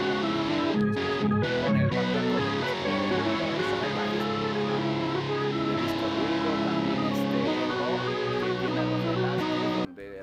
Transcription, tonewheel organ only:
0.00 F#4
0.23 E4
0.70 G#4
1.31 G#4
1.42 B4
1.66 C#5
1.90 B4
2.14 A4
2.37 G#4
2.62 B4
2.85 C#5
3.11 F#4
3.24 E4
3.59 F#4
3.83 G#4
4.19 A4
4.55 G#4
4.78 E4
5.14 F#4
5.29 G#4
5.52 E4
6.98 D#4
7.11 C#4
7.47 D#4
7.70 F#4
8.07 G#4
8.42 F#4
8.68 D#4
9.04 E4
9.16 F#4
9.41 D#4

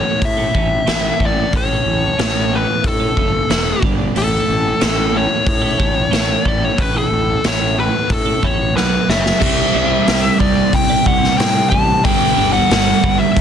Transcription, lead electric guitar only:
Already playing: C#5
0.25 E5
1.25 D5
1.57 C#5
2.55 B4
2.88 A4
4.18 A4
5.17 C#5
6.48 D5
6.65 C#5
6.81 B4
6.97 A4
7.48 C#5
7.79 B4
8.12 A4
8.44 C#5
8.76 B4
9.09 E5
10.40 D5
10.74 G5
11.07 F#5
11.37 G5
11.70 A5
12.05 G5
12.53 F#5
13.19 E5

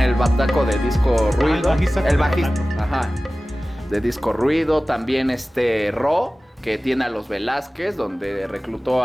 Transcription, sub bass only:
Already playing: A#1
0.41 C2
0.73 G#1
0.95 A#1
1.64 A#1
2.10 D#2
3.49 A#1
4.09 C2
4.40 G#1
4.64 A#1
5.33 A#1
5.79 D#2
7.17 A#1
7.78 C2
8.10 G#1

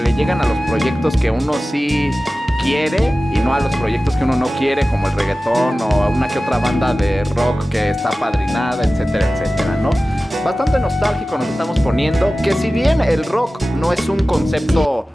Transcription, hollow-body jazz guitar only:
0.43 E3 B3 D#4 G#4
1.53 E3 B3 D#4 G#4
3.36 E3 A3 C#4 G#4
4.46 E3 A3 C#4 G#4
5.55 E3 A3 C#4 G#4
6.29 E3 A3 C#4 G#4
7.38 E3 A3 C#4 G#4
9.21 G3 D4 F#4 B4
10.31 G3 D4 F#4 B4
11.40 G3 D4 F#4 B4
12.14 E3 B3 D#4 G#4
13.61 E3 B3 D#4 G#4

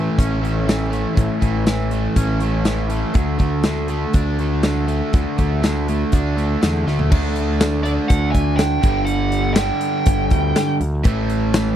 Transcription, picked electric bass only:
0.18 A1
1.17 A1
1.42 A1
2.17 A1
3.15 D2
3.40 D2
4.14 D2
5.13 D2
5.39 D2
6.12 D2
6.63 E2
6.87 D2
7.12 D2
8.10 D2
8.35 D2
8.84 G1
10.07 G1
10.31 D2
10.81 D2
11.05 A1

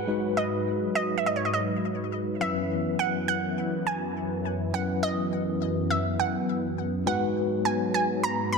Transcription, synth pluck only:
Already playing: F#5
0.37 D#5
0.95 D#5
1.18 E5
1.26 D#5
1.36 C#5
1.45 D#5
1.54 D#5
2.41 E5
2.99 F#5
3.28 F#5
3.87 G#5
4.74 F#5
5.03 D#5
5.90 E5
6.20 F#5
7.07 F#5
7.65 G#5
7.94 G#5
8.23 A#5
8.53 B5

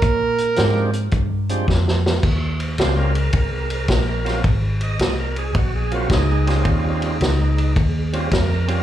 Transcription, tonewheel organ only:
0.56 F3 G#3 C4 D4 G4
1.50 F3 G#3 C4 D4 G4
2.79 G3 C4 C#4 F4 C5
2.97 A#4
3.53 A#4
4.09 A#4
4.25 F#3 A#3 C4 F4
4.83 D#5
5.20 A#4
5.38 G#4
5.57 F#4
5.76 G#4
5.91 F#3 A#3 C4 F4 F#4
6.13 D#4 G#4
6.47 G3 C4 C#4 F4
8.13 G3 C4 C#4 F4
8.33 A#4
8.68 G3 C4 C#4 F4 A#4

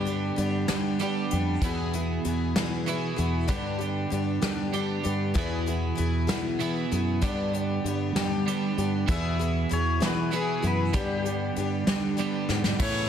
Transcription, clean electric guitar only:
Already playing: G2 D3 G3 B3 D4 G4
0.99 G2 D3 G3 B3 D4 G4
1.61 E2 B2 E3 B3 E4 G#4
2.86 E2 B2 E3 B3 E4 G#4
3.49 G2 D3 G3 B3 D4 G4
4.72 G2 D3 G3 B3 D4 G4
5.35 E2 B2 E3 B3 E4 G#4
6.59 E2 B2 E3 B3 E4 G#4
7.22 G2 D3 G3 B3 D4 G4
8.46 G2 D3 G3 B3 D4 G4
9.06 E2 B2 E3 B3 E4 G#4
10.31 E2 B2 E3 B3 E4 G#4
10.93 G2 D3 G3 B3 D4 G4
12.18 G2 D3 G3 B3 D4 G4
12.79 A2 E3 B3 C#4 E4

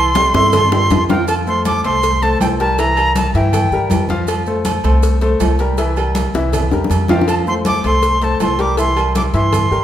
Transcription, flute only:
Already playing: C6
1.11 G5
1.29 A5
1.48 C6
1.66 D6
1.85 C6
2.22 A5
2.41 G5
2.60 A5
2.79 A#5
3.16 A5
3.35 G5
7.10 G5
7.28 A5
7.48 C6
7.67 D6
7.86 C6
8.23 A5
8.42 C6
8.61 D6
8.79 C6
9.16 D6
9.35 C6

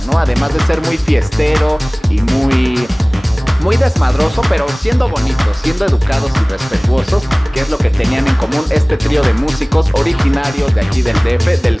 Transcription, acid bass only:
0.12 A2
0.26 G2
0.36 A2
0.50 C3
0.60 E3
0.84 C3
1.08 A2
1.21 G2
1.32 A2
1.45 C3
1.56 E3
1.80 C3
2.04 A2
2.17 G2
2.28 A2
2.41 C3
2.52 E3
2.76 C3
3.00 A2
3.13 G2
3.24 A2
3.37 C3
3.48 E3
3.72 C3
3.96 A2
4.10 G2
4.20 A2
4.33 C3
4.44 E3
4.68 C3
4.92 A2
5.05 G2
5.16 A2
5.30 C3
5.40 E3
5.64 C3
5.88 A2
6.02 G2
6.12 A2
6.25 C3
6.36 E3
6.60 C3
6.84 A2
6.97 G2
7.08 A2
7.22 C3
7.32 E3
7.56 C3
7.80 A2
7.94 G2
8.04 A2
8.18 C3
8.28 E3
8.52 C3
8.76 A2
8.90 G2
9.00 A2
9.14 C3
9.24 E3
9.48 C3
9.72 A2
9.85 G2
9.96 A2
10.09 C3
10.20 E3
10.44 C3
10.68 A2
10.81 G2
10.92 A1
11.05 A2
11.16 A2
11.40 A2
11.64 A2

